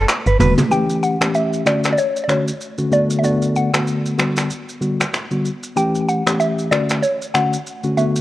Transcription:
Already playing: synth pluck B4
0.09 finger snap, cross-stick, clap, shaker
0.26 log drum bass G1, clean electric guitar B4, shaker
0.39 log drum bass E1, tine electric piano D3 G3 B3 F#4, clean electric guitar B4, mid tom, open hi-hat, shaker
0.58 mid tom, shaker
0.71 tine electric piano E3 A3 C#4 G4, synth pluck G5, shaker
0.90 shaker
1.03 synth pluck F#5, shaker
1.21 tine electric piano E3 A3 C#4 G4, finger snap, cross-stick, shaker
1.35 synth pluck E5, shaker
1.53 shaker
1.65 tine electric piano D3 A3 C#4 F#4, synth pluck D5, finger snap, cross-stick, shaker
1.84 finger snap, cross-stick, shaker
1.93 synth pluck D5
1.98 synth pluck C#5, shaker
2.16 shaker
2.24 synth pluck D5
2.28 tine electric piano D3 A3 C#4 F#4, synth pluck C#5, finger snap, cross-stick, shaker
2.48 shaker
2.61 shaker
2.78 tine electric piano D3 A3 C#4 F#4, shaker
2.92 tine electric piano D3 A3 B3 F#4, synth pluck D5, shaker
3.10 shaker
3.19 synth pluck E5
3.23 tine electric piano D3 A3 B3 F#4, synth pluck D5, shaker
3.42 shaker
3.56 synth pluck F#5, shaker
3.73 tine electric piano D3 A3 B3 F#4, finger snap, cross-stick, shaker
3.87 shaker
4.06 shaker
4.18 tine electric piano D3 G3 B3 F#4, finger snap, cross-stick, shaker
4.37 finger snap, cross-stick, shaker
4.50 shaker
4.69 shaker
4.81 tine electric piano D3 G3 B3 F#4, shaker
5.01 finger snap, cross-stick, shaker
5.14 finger snap, cross-stick, shaker
5.31 tine electric piano D3 G3 B3 F#4, shaker
5.45 shaker
5.63 shaker
5.76 tine electric piano E3 A3 C#4 G4, synth pluck G5, shaker
5.95 shaker
6.09 synth pluck F#5, shaker
6.26 tine electric piano E3 A3 C#4 G4, finger snap, cross-stick, shaker
6.40 synth pluck E5, shaker
6.58 shaker
6.71 tine electric piano D3 A3 C#4 F#4, synth pluck D5, finger snap, cross-stick, shaker
6.89 finger snap, cross-stick, shaker
7.02 synth pluck C#5, shaker
7.22 shaker
7.34 tine electric piano D3 A3 C#4 F#4, synth pluck F#5, finger snap, cross-stick, shaker
7.53 shaker
7.67 shaker
7.83 tine electric piano D3 A3 C#4 F#4, shaker
7.97 tine electric piano D3 A3 B3 F#4, synth pluck E5, shaker
8.16 shaker

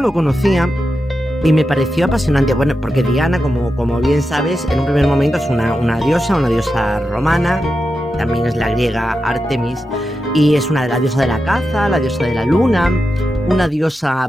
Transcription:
Already playing: upright bass G#1, ukulele C4 G#4 C5 D#5, felt piano C4 G#4 D#5, clean electric guitar G#4
0.29 upright bass C2, ukulele C4 G#4 D#5, clean electric guitar F#4
0.43 ukulele C4 G#4 C5 D#5, clean electric guitar C5
0.76 ukulele C4 G#4 C5 D#5
0.94 ukulele C4 D#5
1.10 clean electric guitar C5
1.26 ukulele C4 D#5
1.41 upright bass D#2, ukulele C4 G#4 C5 D#5
1.60 ukulele C4 G#4 D#5
1.74 ukulele C4 G#4 C5 D#5
1.91 ukulele C4 D#5
2.04 upright bass F#1, felt piano C4 G#4
2.09 felt piano D#5
2.25 ukulele C4 G#4 D#5
2.39 upright bass G#1, ukulele C4 G#4 C5 D#5
2.89 upright bass C2, ukulele G#4 D#5
2.94 ukulele C4
3.04 ukulele C4 G#4 C5 D#5
3.37 ukulele C4 G#4 C5 D#5
3.55 ukulele C4 G#4 D#5
3.89 ukulele C4 G#4 D#5
4.03 upright bass D#2, ukulele C4 G#4 C5 D#5, clean electric guitar A#4, felt piano A#5
4.36 ukulele C4 G#4 C5 D#5, clean electric guitar C5, felt piano G#5
4.54 ukulele C4 G#4 D#5
4.68 upright bass D#2, ukulele F#4 A#4 D#5 F5, clean electric guitar C#5, felt piano F#5
4.99 upright bass D#2, tonewheel organ D#3 F#3 F5, felt piano D#4 F#4 F5, ukulele F#4 A#4 D#5
5.03 clean electric guitar D#5, ukulele F5
5.33 ukulele F#4 A#4 D#5 F5
5.65 ukulele F#4 A#4 D#5 F5
5.99 upright bass A#1, ukulele F#4 A#4 D#5 F5, clean electric guitar A#4
6.16 ukulele F#4 A#4 F5
6.34 clean electric guitar C#5
6.49 ukulele F#4 A#4 F5
6.64 ukulele F#4 A#4 D#5 F5, clean electric guitar C5
7.30 upright bass C#2, ukulele F#4 A#4 D#5 F5, clean electric guitar A#4
7.48 ukulele F#4 A#4 F5
7.60 upright bass D#2, felt piano D#4 F#4, tonewheel organ F#4, ukulele F#4 D#5
7.64 ukulele A#4 F5, clean electric guitar A#4, felt piano F5
7.95 ukulele F#4 A#4 D#5 F5
8.14 upright bass D#2
8.28 ukulele F#4 A#4 D#5 F5
8.60 upright bass A#1, ukulele F#4 A#4 D#5, felt piano D#5
8.64 ukulele F5
8.78 ukulele F#4 A#4 F5
8.93 felt piano F5
9.11 ukulele F#4 A#4 F5
9.25 ukulele F#4 A#4 D#5 F5, felt piano F5 G#5 A#5
9.44 felt piano D#5 G#5
9.58 felt piano A#5
9.77 felt piano C#5 F#5
9.89 upright bass G#1, tonewheel organ C3 G#3 D#4, ukulele C4 C5, felt piano D#4 G#4 A#5
9.93 ukulele G#4 D#5, felt piano D#5
10.09 ukulele C4 D#5
10.23 ukulele C4 G#4 C5 D#5
10.55 ukulele C4 G#4 C5 D#5
10.89 ukulele C4 G#4 C5 D#5
11.22 upright bass D#2, ukulele C4 G#4 C5 D#5, clean electric guitar C#5
11.40 ukulele C4 D#5
11.56 clean electric guitar C5
11.71 ukulele C4 G#4 D#5
11.86 ukulele C4 G#4 C5 D#5
12.20 clean electric guitar A#4
12.51 upright bass F#1, felt piano C4 G#4 D#5, ukulele C4 G#4 C5
12.55 ukulele D#5
12.70 ukulele C4 D#5
12.84 upright bass G#1, ukulele C4 G#4 C5 D#5, clean electric guitar C5
13.17 ukulele C4 G#4 C5 D#5
13.35 upright bass G#1
13.50 ukulele C4 G#4 C5 D#5, clean electric guitar D#5

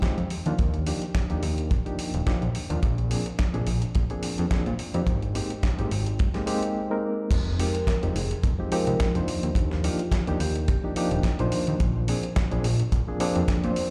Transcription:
0.02 reed electric piano F3 G#3 C4 D#4 G4, kick, snare, closed hi-hat
0.18 analog synth bass F2, closed hi-hat
0.30 analog synth bass D#2, open hi-hat
0.46 analog synth bass D#2, reed electric piano F3 A#3 D4 D#4 F4, closed hi-hat
0.59 analog synth bass D#2, kick, closed hi-hat
0.74 closed hi-hat
0.87 reed electric piano F3 A#3 D4 D#4 G4, open hi-hat
1.02 closed hi-hat
1.15 kick, snare, closed hi-hat
1.30 analog synth bass D#2, reed electric piano F3 A#3 D4 D#4 G4, closed hi-hat
1.43 analog synth bass D#2, open hi-hat
1.58 closed hi-hat
1.71 analog synth bass D#1, kick, closed hi-hat
1.85 reed electric piano F3 A#3 D4 D#4 G4, closed hi-hat
1.99 open hi-hat
2.14 analog synth bass D#1, closed hi-hat
2.26 reed electric piano F3 A#3 D4 D#4 G4, kick, snare, closed hi-hat
2.42 analog synth bass A#1, closed hi-hat
2.55 analog synth bass D#2, open hi-hat
2.70 analog synth bass D#2, reed electric piano F3 A#3 D4 D#4 F4, closed hi-hat
2.83 analog synth bass A#1, kick, closed hi-hat
2.98 closed hi-hat
3.10 reed electric piano F3 A#3 C4 D4 G#4, open hi-hat
3.26 closed hi-hat
3.39 kick, snare, closed hi-hat
3.53 analog synth bass A#1, reed electric piano F3 A#3 C4 D4 G#4, closed hi-hat
3.67 analog synth bass A#1, open hi-hat
3.82 closed hi-hat
3.95 analog synth bass A#1, kick, closed hi-hat
4.10 reed electric piano F3 A#3 C4 D4 G#4, closed hi-hat
4.23 open hi-hat
4.38 analog synth bass F2, closed hi-hat
4.51 reed electric piano F3 A#3 C4 D4 G#4, kick, snare, closed hi-hat
4.66 analog synth bass A#2, closed hi-hat
4.79 analog synth bass F2, open hi-hat
4.94 analog synth bass F2, reed electric piano F3 A#3 C4 D4 G4, closed hi-hat
5.07 analog synth bass G#1, kick, closed hi-hat
5.22 closed hi-hat
5.35 reed electric piano G#3 A#3 C4 D#4 G4, open hi-hat
5.50 closed hi-hat
5.63 kick, snare, closed hi-hat
5.78 analog synth bass G#1, reed electric piano G#3 A#3 C4 D#4 G4, closed hi-hat
5.91 analog synth bass G#1, open hi-hat
6.07 closed hi-hat
6.19 analog synth bass G#2, kick, closed hi-hat
6.34 reed electric piano G#3 A#3 C4 D#4 G4, snare, closed hi-hat
6.46 reed electric piano G#3 A#3 C4 D#4 G4, open hi-hat
6.63 closed hi-hat
6.90 reed electric piano G#3 A#3 C4 D#4 A#4
7.31 analog synth bass F1, kick, closed hi-hat, crash
7.59 reed electric piano F3 G#3 C4 D#4 G4, vibraphone A#4, open hi-hat
7.75 vibraphone A#4, closed hi-hat
7.87 kick, snare, closed hi-hat
8.03 analog synth bass F1, reed electric piano F3 G#3 C4 D#4 G4, closed hi-hat
8.16 analog synth bass F1, vibraphone G#4, open hi-hat
8.31 closed hi-hat
8.44 analog synth bass F1, kick, closed hi-hat
8.59 reed electric piano F3 G#3 C4 D#4 G4
8.72 reed electric piano F3 G#3 C4 D#4 G4, vibraphone A#4, open hi-hat
8.87 analog synth bass C2, vibraphone A#4, closed hi-hat
9.00 kick, snare, closed hi-hat
9.14 analog synth bass F2, reed electric piano F3 A#3 D4 D#4 C5, closed hi-hat
9.28 analog synth bass D#2, open hi-hat
9.43 analog synth bass D#2, closed hi-hat
9.55 analog synth bass D#2, kick, closed hi-hat
9.71 snare
9.84 reed electric piano F3 A#3 D4 D#4 G4, vibraphone F4, open hi-hat
9.99 closed hi-hat
10.12 kick, snare, closed hi-hat
10.27 analog synth bass D#2, reed electric piano F3 A#3 D4 D#4 G4, closed hi-hat
10.40 analog synth bass D#2, vibraphone G4, open hi-hat
10.55 vibraphone G4, closed hi-hat
10.68 analog synth bass D#1, kick, closed hi-hat
10.84 reed electric piano F3 A#3 D4 D#4 G4
10.96 reed electric piano F3 A#3 D4 D#4 G4, open hi-hat
11.11 analog synth bass D#1, closed hi-hat
11.23 kick, snare, closed hi-hat
11.39 analog synth bass A#1, reed electric piano F3 A#3 D4 D#4 C5, closed hi-hat
11.52 analog synth bass D#2, open hi-hat
11.67 analog synth bass D#2, closed hi-hat
11.80 analog synth bass A#1, kick, closed hi-hat
12.08 reed electric piano F3 A#3 C4 D4 G#4, open hi-hat
12.23 closed hi-hat
12.36 kick, snare, closed hi-hat
12.51 analog synth bass A#1, reed electric piano F3 A#3 C4 D4 G#4, closed hi-hat
12.64 analog synth bass A#1, open hi-hat
12.80 closed hi-hat
12.92 analog synth bass A#1, kick, closed hi-hat
13.08 reed electric piano F3 A#3 C4 D4 G#4
13.20 reed electric piano F3 A#3 C4 D4 G#4, open hi-hat
13.36 analog synth bass F2, closed hi-hat
13.48 kick, snare, closed hi-hat
13.64 analog synth bass A#2, reed electric piano F3 A#3 C4 D4 C5, closed hi-hat
13.76 analog synth bass F2, open hi-hat

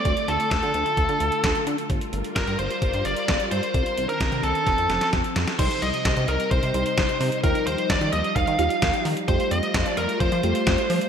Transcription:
Already playing: string machine A3, lead electric guitar D5
0.05 analog synth bass D2, string machine D3 F4, kick, closed hi-hat
0.17 closed hi-hat
0.28 analog synth bass D2, lead electric guitar A4, closed hi-hat
0.40 closed hi-hat
0.51 analog synth bass D2, lead electric guitar A4, kick, snare, closed hi-hat
0.63 analog synth bass D3, closed hi-hat
0.74 analog synth bass D2, closed hi-hat
0.86 closed hi-hat
0.97 analog synth bass D2, kick, closed hi-hat
1.09 analog synth bass D3, closed hi-hat
1.20 analog synth bass D2, closed hi-hat
1.32 closed hi-hat
1.44 analog synth bass D2, kick, snare, closed hi-hat
1.55 closed hi-hat
1.67 analog synth bass D3, closed hi-hat
1.78 closed hi-hat
1.90 analog synth bass G1, string machine G3 F4 A#4, kick, closed hi-hat
2.01 closed hi-hat
2.13 analog synth bass G1, closed hi-hat
2.24 closed hi-hat
2.36 analog synth bass G1, lead electric guitar A#4, kick, snare, closed hi-hat
2.47 analog synth bass G2, closed hi-hat
2.59 analog synth bass G1, lead electric guitar C5, closed hi-hat
2.71 closed hi-hat
2.82 analog synth bass G1, kick, closed hi-hat
2.93 analog synth bass G2, closed hi-hat
3.05 analog synth bass G1, lead electric guitar D5, closed hi-hat
3.17 closed hi-hat
3.28 analog synth bass G1, kick, snare, closed hi-hat
3.40 closed hi-hat
3.51 analog synth bass G2, lead electric guitar C5, closed hi-hat
3.63 closed hi-hat
3.74 analog synth bass C2, string machine D#3 C4 D4, kick, closed hi-hat
3.86 closed hi-hat
3.97 analog synth bass C2, closed hi-hat
4.09 lead electric guitar A#4, closed hi-hat
4.20 analog synth bass C2, kick, snare, closed hi-hat
4.32 analog synth bass C3, closed hi-hat
4.43 analog synth bass C2, lead electric guitar A4, closed hi-hat
4.55 closed hi-hat
4.67 analog synth bass F1, string machine F3 A4, kick, snare, closed hi-hat
4.78 analog synth bass F2, closed hi-hat
4.90 analog synth bass F1, snare, closed hi-hat
5.01 snare, closed hi-hat
5.13 analog synth bass F1, kick, snare, closed hi-hat
5.24 closed hi-hat
5.36 analog synth bass F2, snare, closed hi-hat
5.47 snare, closed hi-hat
5.59 analog synth bass C2, string machine C3 G3 D#4, fm electric piano D#4 G4 C5, lead electric guitar C5, kick, closed hi-hat, crash
5.71 closed hi-hat
5.82 analog synth bass C2, lead electric guitar D#5, closed hi-hat
5.94 closed hi-hat
6.05 analog synth bass C2, kick, snare, closed hi-hat
6.17 analog synth bass C3, closed hi-hat
6.28 analog synth bass C2, lead electric guitar A#4, closed hi-hat
6.40 closed hi-hat
6.51 analog synth bass C2, lead electric guitar C5, kick, closed hi-hat
6.63 analog synth bass C3, closed hi-hat
6.74 analog synth bass C2, fm electric piano D#4 G4 C5, closed hi-hat
6.86 closed hi-hat
6.97 analog synth bass C2, kick, snare, closed hi-hat
7.09 closed hi-hat
7.21 analog synth bass C3, open hi-hat
7.32 closed hi-hat
7.44 analog synth bass D#2, string machine F3, fm electric piano D#4 F4 G4, lead electric guitar A#4, kick, closed hi-hat
7.55 closed hi-hat
7.67 analog synth bass D#2, lead electric guitar C5, closed hi-hat
7.78 closed hi-hat
7.90 analog synth bass D#2, lead electric guitar D5, kick, snare, closed hi-hat
8.01 analog synth bass D#3, closed hi-hat
8.13 analog synth bass D#2, lead electric guitar D#5, closed hi-hat
8.24 closed hi-hat
8.36 analog synth bass D#2, lead electric guitar F5, kick, closed hi-hat
8.47 analog synth bass D#3, closed hi-hat
8.59 analog synth bass D#2, fm electric piano D#4 F4 G4, lead electric guitar F5, closed hi-hat
8.70 closed hi-hat
8.82 analog synth bass D#2, kick, snare, closed hi-hat
8.94 closed hi-hat
9.05 analog synth bass D#3, open hi-hat
9.17 closed hi-hat
9.28 analog synth bass F2, string machine A3 F4, fm electric piano A3 F4 G4, lead electric guitar C5, kick, closed hi-hat
9.40 closed hi-hat
9.51 analog synth bass F2, lead electric guitar D#5, closed hi-hat
9.63 closed hi-hat
9.74 analog synth bass F2, kick, snare, closed hi-hat
9.86 analog synth bass F3, lead electric guitar D5, closed hi-hat
9.97 analog synth bass F2, lead electric guitar A#4, closed hi-hat
10.09 closed hi-hat
10.20 analog synth bass F2, lead electric guitar C5, kick, closed hi-hat
10.32 analog synth bass F3, closed hi-hat
10.43 analog synth bass F2, fm electric piano A3 F4 G4, closed hi-hat
10.55 closed hi-hat
10.67 analog synth bass F2, kick, snare, closed hi-hat
10.78 closed hi-hat
10.90 analog synth bass F3, open hi-hat
11.01 closed hi-hat

